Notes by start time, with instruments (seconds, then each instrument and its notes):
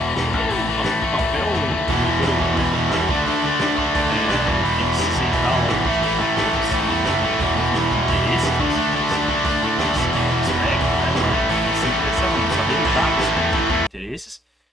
Already playing: picked electric bass E1, overdriven electric guitar E2 B2
0.00 overdriven electric guitar E3
0.15 picked electric bass E1, overdriven electric guitar E2 B2 E3, snare, open hi-hat
0.33 picked electric bass A1, overdriven electric guitar A2 E3 A3, kick
0.49 picked electric bass A1, overdriven electric guitar A2 E3 A3, open hi-hat
0.67 picked electric bass A1, overdriven electric guitar A2 E3 A3
0.84 picked electric bass A1, overdriven electric guitar A2 E3 A3, snare, open hi-hat
1.02 overdriven electric guitar A2 E3 A3, kick
1.18 picked electric bass A1, overdriven electric guitar A2 E3 A3, kick, open hi-hat
1.35 picked electric bass E2, overdriven electric guitar A2 E3 A3
1.53 picked electric bass F#1, overdriven electric guitar A2 E3 A3, snare
1.70 picked electric bass D#2, overdriven electric guitar A2 E3 A3, floor tom
1.88 picked electric bass E1, overdriven electric guitar E2 B2 E3, kick, open hi-hat
2.04 overdriven electric guitar E2 B2 E3
2.21 picked electric bass E1, overdriven electric guitar E2 B2 E3, snare, open hi-hat
2.39 picked electric bass E1, overdriven electric guitar E2 B2 E3, kick
2.57 picked electric bass E1, overdriven electric guitar E2 B2 E3, kick, open hi-hat
2.73 picked electric bass E1, overdriven electric guitar E2 B2 E3
2.91 picked electric bass E1, overdriven electric guitar E2 B2 E3, snare, open hi-hat
3.09 picked electric bass D2, overdriven electric guitar D3 A3 D4, kick
3.26 picked electric bass D2, overdriven electric guitar D3 A3 D4, open hi-hat
3.44 picked electric bass D2, overdriven electric guitar D3 A3 D4
3.59 picked electric bass D2, overdriven electric guitar D3 A3 D4, snare, open hi-hat
3.77 overdriven electric guitar D3 A3 D4, kick
3.95 picked electric bass D2, overdriven electric guitar D3 A3 D4, kick, open hi-hat
4.12 picked electric bass A2, overdriven electric guitar D3 A3 D4
4.29 picked electric bass B1, overdriven electric guitar D3 A3 D4, snare, open hi-hat
4.45 picked electric bass E1, overdriven electric guitar E2 B2 E3, kick
4.63 picked electric bass E1, overdriven electric guitar E2 B2 E3, open hi-hat
4.80 overdriven electric guitar E2 B2 E3
4.98 picked electric bass E1, overdriven electric guitar E2 B2 E3, snare, open hi-hat
5.15 picked electric bass E1, overdriven electric guitar E2 B2 E3, kick
5.31 picked electric bass E1, overdriven electric guitar E2 B2 E3, kick, open hi-hat
5.49 picked electric bass E1, overdriven electric guitar E2 B2 E3
5.68 picked electric bass G#1, overdriven electric guitar E2 B2 E3, snare, open hi-hat
5.85 picked electric bass A1, overdriven electric guitar A2 E3 A3, kick
6.01 picked electric bass A1, overdriven electric guitar A2 E3 A3, open hi-hat
6.20 picked electric bass A1, overdriven electric guitar A2 E3 A3
6.37 picked electric bass A1, overdriven electric guitar A2 E3 A3, snare, open hi-hat
6.54 overdriven electric guitar A2 E3 A3, kick
6.71 picked electric bass A1, overdriven electric guitar A2 E3 A3, kick, open hi-hat
6.89 picked electric bass E2, overdriven electric guitar A2 E3 A3
7.05 picked electric bass F#1, overdriven electric guitar A2 E3 A3, snare, open hi-hat
7.22 picked electric bass A2, overdriven electric guitar A2 E3 A3
7.39 picked electric bass E1, overdriven electric guitar E2 B2 E3, kick, open hi-hat
7.57 overdriven electric guitar E2 B2 E3
7.74 picked electric bass E1, overdriven electric guitar E2 B2 E3, snare, open hi-hat
7.91 picked electric bass E1, overdriven electric guitar E2 B2 E3, kick
8.08 picked electric bass E1, overdriven electric guitar E2 B2 E3, kick, open hi-hat
8.26 picked electric bass E1, overdriven electric guitar E2 B2 E3
8.42 picked electric bass E1, overdriven electric guitar E2 B2 E3, snare, open hi-hat
8.60 picked electric bass D2, overdriven electric guitar D3 A3 D4, kick
8.76 picked electric bass D2, overdriven electric guitar D3 A3 D4, open hi-hat
8.93 picked electric bass D2, overdriven electric guitar D3 A3 D4
9.10 picked electric bass D2, overdriven electric guitar D3 A3 D4, snare, open hi-hat
9.28 overdriven electric guitar D3 A3 D4, kick
9.44 picked electric bass D2, overdriven electric guitar D3 A3 D4, kick, open hi-hat
9.63 picked electric bass A2, overdriven electric guitar D3 A3 D4
9.78 picked electric bass D#2, overdriven electric guitar D3 A3 D4, snare, open hi-hat
9.96 picked electric bass E1, overdriven electric guitar E2 B2 E3, kick
10.13 picked electric bass E1, overdriven electric guitar E2 B2 E3, open hi-hat
10.31 overdriven electric guitar E2 B2 E3
10.47 picked electric bass E1, overdriven electric guitar E2 B2 E3, snare, open hi-hat
10.63 picked electric bass E1, overdriven electric guitar E2 B2, kick
10.67 overdriven electric guitar E3
10.80 picked electric bass E1, overdriven electric guitar E2 B2 E3, kick, open hi-hat
10.97 picked electric bass E1, overdriven electric guitar E2 B2 E3
11.14 picked electric bass E1, overdriven electric guitar E2 B2 E3, snare, open hi-hat
11.32 picked electric bass A1, overdriven electric guitar A2 E3 A3, kick
11.49 picked electric bass A1, overdriven electric guitar A2 E3 A3, open hi-hat
11.66 picked electric bass A1, overdriven electric guitar A2 E3 A3
11.82 picked electric bass A1, overdriven electric guitar A2 E3 A3, snare, open hi-hat
12.00 overdriven electric guitar A2 E3 A3, kick
12.17 picked electric bass A1, overdriven electric guitar A2 E3 A3, kick, open hi-hat
12.35 picked electric bass E2, overdriven electric guitar A2 E3 A3
12.51 picked electric bass F#1, overdriven electric guitar A2 E3 A3, snare, open hi-hat
12.69 picked electric bass A2, overdriven electric guitar A2 E3 A3, snare
12.85 picked electric bass A1, overdriven electric guitar A2 E3 A3, kick, crash
13.02 picked electric bass A1, overdriven electric guitar A2 E3 A3, kick, crash
13.18 picked electric bass A1, overdriven electric guitar A2 E3 A3, snare, crash
13.36 picked electric bass E2, overdriven electric guitar A2 E3 A3, crash
13.52 picked electric bass A1, overdriven electric guitar A2 E3 A3, kick, crash
13.69 picked electric bass E2, overdriven electric guitar A2 E3 A3, kick, crash